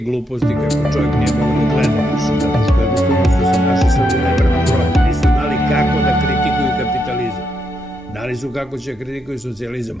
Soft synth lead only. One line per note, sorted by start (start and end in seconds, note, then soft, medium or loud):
0.42 1.00 D5 medium
0.98 1.56 F#5 medium
1.55 2.12 E5 medium
2.11 2.54 D5 medium
2.68 3.26 C#5 loud
3.24 3.83 F#5 loud
3.81 4.66 G5 loud
4.95 5.11 F#5 medium
5.23 7.97 F#5 loud